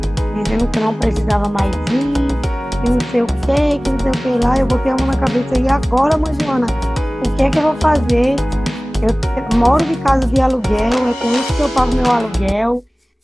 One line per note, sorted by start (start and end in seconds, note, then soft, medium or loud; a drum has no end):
0.00 0.15 G#1 medium
0.00 2.40 D#3 medium
0.00 2.40 G#3 medium
0.00 2.40 B3 medium
0.00 0.14 D#4 medium
0.00 0.14 G#4 medium
0.00 2.40 G#4 loud
0.00 0.14 B4 medium
0.00 closed hi-hat medium
0.17 1.56 D#4 medium
0.17 1.56 G#4 medium
0.17 1.56 B4 medium
0.17 kick loud
0.17 closed hi-hat medium
0.45 0.58 D#1 medium
0.45 snare medium
0.45 closed hi-hat medium
0.60 0.72 D#1 medium
0.60 closed hi-hat medium
0.74 snare loud
0.74 closed hi-hat medium
1.02 1.14 B1 medium
1.02 closed hi-hat medium
1.16 1.28 B1 medium
1.16 closed hi-hat medium
1.30 kick loud
1.30 closed hi-hat medium
1.45 closed hi-hat soft
1.59 1.71 D#2 medium
1.59 2.12 D#4 medium
1.59 2.12 G#4 medium
1.59 2.12 B4 loud
1.59 kick loud
1.59 closed hi-hat medium
1.73 1.85 D#2 medium
1.73 closed hi-hat medium
1.87 snare loud
1.87 closed hi-hat medium
2.01 closed hi-hat soft
2.15 2.27 B1 loud
2.15 2.40 D#4 medium
2.15 2.40 G#4 medium
2.15 2.40 B4 loud
2.15 closed hi-hat medium
2.29 2.42 B1 medium
2.29 closed hi-hat medium
2.44 6.93 C#3 medium
2.44 6.93 F#3 medium
2.44 6.93 A#3 medium
2.44 3.82 C#4 medium
2.44 3.82 F#4 medium
2.44 4.68 F#4 medium
2.44 3.82 A#4 loud
2.44 kick loud
2.44 closed hi-hat medium
2.72 2.84 F#1 medium
2.72 closed hi-hat medium
2.86 2.98 F#1 medium
2.86 closed hi-hat soft
3.00 snare loud
3.00 closed hi-hat medium
3.28 3.41 C#2 medium
3.28 closed hi-hat medium
3.43 3.55 C#2 medium
3.43 closed hi-hat medium
3.57 kick loud
3.57 closed hi-hat medium
3.71 closed hi-hat soft
3.85 3.97 F#1 medium
3.85 4.67 C#4 medium
3.85 4.67 F#4 medium
3.85 4.67 A#4 medium
3.85 closed hi-hat medium
3.99 4.11 F#1 medium
3.99 closed hi-hat medium
4.13 snare loud
4.13 closed hi-hat medium
4.42 4.54 F#1 loud
4.42 closed hi-hat medium
4.56 4.68 F#1 medium
4.56 closed hi-hat medium
4.70 6.65 C#4 medium
4.70 6.65 F#4 medium
4.70 6.94 G#4 medium
4.70 6.65 A#4 medium
4.70 kick loud
4.70 closed hi-hat medium
4.98 5.11 C#2 medium
4.98 snare medium
4.98 closed hi-hat medium
5.12 5.25 C#2 medium
5.12 closed hi-hat medium
5.27 snare loud
5.27 closed hi-hat medium
5.55 5.67 A#1 medium
5.55 closed hi-hat medium
5.69 5.81 A#1 medium
5.69 closed hi-hat soft
5.83 kick loud
5.83 closed hi-hat medium
5.97 closed hi-hat soft
6.11 6.24 C#2 medium
6.11 kick loud
6.11 closed hi-hat medium
6.25 6.38 C#2 medium
6.25 closed hi-hat soft
6.40 snare loud
6.40 closed hi-hat medium
6.68 6.80 A#1 loud
6.68 6.93 C#4 medium
6.68 6.93 F#4 medium
6.68 6.93 A#4 medium
6.68 closed hi-hat medium
6.82 6.94 A#1 medium
6.82 closed hi-hat soft
6.96 9.21 D#3 medium
6.96 9.20 G#3 medium
6.96 9.21 B3 medium
6.96 8.35 D#4 medium
6.96 9.21 G#4 loud
6.96 8.35 G#4 medium
6.96 8.35 B4 loud
6.96 kick loud
6.96 closed hi-hat medium
7.24 7.37 G#1 loud
7.24 closed hi-hat medium
7.38 7.51 G#1 medium
7.38 closed hi-hat medium
7.53 snare loud
7.53 closed hi-hat medium
7.81 7.93 D#2 medium
7.81 closed hi-hat medium
7.95 8.08 D#2 medium
7.95 closed hi-hat medium
8.10 kick loud
8.10 closed hi-hat medium
8.24 closed hi-hat soft
8.38 8.50 G#1 medium
8.38 9.19 D#4 medium
8.38 9.19 G#4 medium
8.38 9.19 B4 medium
8.38 closed hi-hat medium
8.52 8.64 G#1 medium
8.52 closed hi-hat medium
8.66 snare loud
8.66 closed hi-hat medium
8.94 9.07 G#1 loud
8.94 closed hi-hat medium
9.08 9.21 G#1 medium
9.08 closed hi-hat medium
9.23 10.91 C#3 medium
9.23 10.91 F#3 medium
9.23 10.91 A#3 medium
9.23 10.62 C#4 medium
9.23 10.61 F#4 medium
9.23 10.91 F#4 loud
9.23 10.61 A#4 medium
9.23 kick loud
9.23 closed hi-hat medium
9.51 9.63 F#1 loud
9.51 snare medium
9.51 closed hi-hat medium
9.65 9.77 C#2 medium
9.65 closed hi-hat medium
9.79 snare loud
9.79 closed hi-hat medium
9.94 closed hi-hat soft
10.07 10.20 A#1 medium
10.07 closed hi-hat medium
10.22 10.34 A#1 medium
10.22 closed hi-hat medium
10.36 kick loud
10.36 closed hi-hat medium
10.36 reverse cymbal medium
10.50 closed hi-hat soft
10.64 10.77 F#1 medium
10.64 11.18 C#4 medium
10.64 11.18 F#4 medium
10.64 11.18 A#4 loud
10.64 kick loud
10.64 closed hi-hat medium
10.78 10.91 F#1 medium
10.78 closed hi-hat medium
10.93 clap loud
11.21 11.46 C#4 medium
11.21 11.46 F#4 medium
11.21 11.46 A#4 loud
11.35 clap medium
11.49 12.53 E3 medium
11.49 12.53 G#3 medium
11.49 12.53 B3 medium
11.49 12.53 E4 medium
11.49 12.53 G#4 medium
11.49 12.53 B4 loud
11.49 kick loud
11.49 closed hi-hat medium
11.49 crash loud
11.49 downlifter medium
11.63 closed hi-hat soft
11.77 11.90 E1 loud
11.77 closed hi-hat medium
11.92 12.04 E1 medium
11.92 closed hi-hat medium
12.06 snare loud
12.06 clap loud
12.06 closed hi-hat medium
12.20 closed hi-hat soft
12.34 12.46 B1 medium
12.34 closed hi-hat medium
12.48 12.53 B1 medium
12.48 closed hi-hat medium